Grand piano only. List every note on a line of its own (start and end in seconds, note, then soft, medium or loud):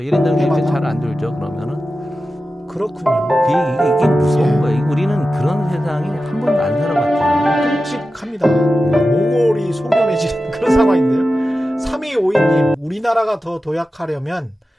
0.12 3.99 D2 soft
0.12 4.00 D3 soft
0.12 3.99 F3 soft
0.12 4.00 E4 soft
0.12 2.54 D5 medium
3.06 3.30 E5 soft
3.06 3.29 C6 soft
3.30 3.54 C5 soft
3.30 3.53 A5 soft
3.54 3.77 G5 soft
3.79 4.02 A4 soft
3.79 4.25 F5 soft
4.02 7.91 D2 medium
4.02 7.92 D3 medium
4.02 7.91 A#3 medium
4.02 7.92 A4 soft
4.02 6.46 D5 medium
6.47 6.93 D5 medium
6.96 7.19 F5 medium
7.21 7.44 A5 soft
7.46 7.92 G5 medium
8.44 9.89 D3 soft
8.44 9.89 A3 soft
8.44 8.91 E4 soft
8.44 8.94 F4 soft
8.44 8.95 C5 medium
8.93 9.90 F4 medium
8.93 9.95 D5 medium
9.92 10.63 A4 medium
9.92 10.68 E5 medium
10.66 11.36 C4 soft
10.66 11.35 A4 medium
12.35 12.74 D3 soft
12.35 12.74 D4 medium
12.35 12.74 E4 medium
12.35 12.74 A4 soft
12.35 12.74 C5 medium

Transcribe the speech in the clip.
1인당 GDP는 잘안 줄죠, 그러면은. 그렇군요. 이게, 이게, 이게 무서운 예. 거예요. 우리는 그런 세상에 한 번도 안 살아봤잖아요. 끔찍합니다. 예. 아, 모골이 소견해지는 그런 상황인데요. 3252님, 우리나라가 더 도약하려면